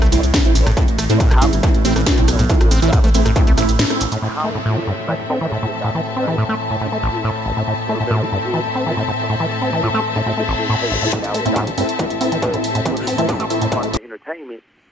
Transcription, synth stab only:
0.12 A3 C4 E4
0.45 A3 C4 E4
0.77 A3 C4 E4
1.10 A3 C4 E4
1.42 A3 C4 E4
1.63 A3 C4 E4
1.85 A3 C4 E4
2.18 A3 C4 E4
2.50 A3 C4 E4
2.82 A3 C4 E4
3.14 A3 C4 E4
3.36 A3 C4 E4
3.57 A3 C4 E4
3.90 A3 C4 E4
11.13 A3 C4 E4
11.46 A3 C4 E4
11.78 A3 C4 E4
11.99 A3 C4 E4
12.21 A3 C4 E4
12.54 A3 C4 E4
12.86 A3 C4 E4
13.18 A3 C4 E4
13.50 A3 C4 E4
13.72 A3 C4 E4
13.93 A3 C4 E4

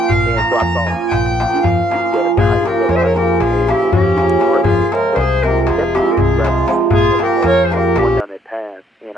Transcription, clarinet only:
2.39 G#4
2.67 A#4
2.90 C#5
2.96 E5
3.03 C#5
3.16 A#4
3.41 G#4
3.70 G4
3.92 G4
4.63 G#4
4.93 C#5
5.15 C5
5.43 A#4
5.62 A#4
5.67 G#4
5.95 G4
6.12 A#4
6.18 G#4
6.92 G#4
7.23 A#4
7.46 C#5
7.64 C5
7.74 A#4
7.98 G4

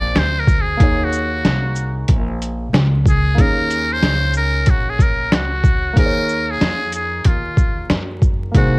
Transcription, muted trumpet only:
Already playing: D5
0.18 C5
0.40 A#4
0.61 G#4
1.04 F#4
3.09 G#4
3.40 A#4
3.92 C5
4.37 A#4
4.70 F#4
4.89 G#4
5.02 A#4
5.34 F#4
5.98 A#4
6.51 G#4
6.95 G#4
7.26 F4
8.57 F#4

